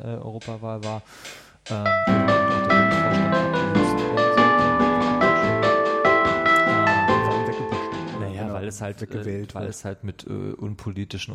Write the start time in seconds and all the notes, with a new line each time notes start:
0.41 closed hi-hat
0.83 closed hi-hat
1.24 closed hi-hat
1.66 closed hi-hat
1.86 E5
2.07 A1 A2 G3 C4 E4, kick, snare
2.28 D5, cross-stick, snare
2.49 snare
2.69 G3 C4 E4 E5, kick, snare
2.90 E2 E3, kick, cross-stick, snare
3.10 E2 G3 C4 E4, snare
3.32 C5, snare
3.54 A1 B4, kick, snare
3.75 B1 B2 A3 D4 F4, kick, cross-stick, snare
3.96 snare
4.17 D5, snare
4.37 B3 D4 G#4 D5, kick, cross-stick, snare
4.58 E2 E3, kick, snare
4.79 B1 B3 D4 G#4, snare
5.00 cross-stick, snare
5.21 E2 E4 G4 C5 E5, kick, snare
5.42 A1 A3, kick, snare
5.62 D5, cross-stick, snare
5.84 snare
6.04 E4 G4 C5 E5, kick, snare
6.25 E2 E3, kick, cross-stick, snare
6.46 E2 E5, snare
6.66 E4 G4 C5, snare
6.87 A1 A5, kick, snare
7.08 A1 A3 E4 G4 C5, kick, cross-stick, snare
7.29 snare
7.51 snare
7.71 E4 G4 C5, kick, cross-stick, snare
7.92 E2 E3, kick, snare
8.06 snare
8.12 E2 E4 G4 C5
8.20 high tom
8.34 mid tom
8.48 mid tom
8.55 A1
8.62 floor tom